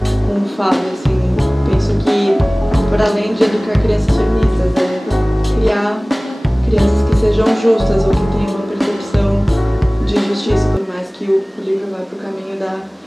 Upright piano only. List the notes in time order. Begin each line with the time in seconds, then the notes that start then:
Already playing: G#3 C4 D#4 F#4
1.36 G#3 C#4
1.40 E4 G#4
2.06 F#5
2.28 E5
2.41 C#5
2.61 G#4
2.71 F#2 A3 C#4
2.76 E4 G#4
4.08 A3 C#4 E4 F4
4.18 F#4
5.06 G#3 C4
5.10 D#4 F#4
6.75 G#3 C#4 E4
6.81 G#4
7.46 F#5
7.67 E5
7.80 C#5
8.00 G#4
8.10 F#2 A3 C#4
8.15 E4 G#4
9.47 A3 C#4 E4 F4
9.57 F#4
10.46 G#3 C4 D#4
10.52 F#4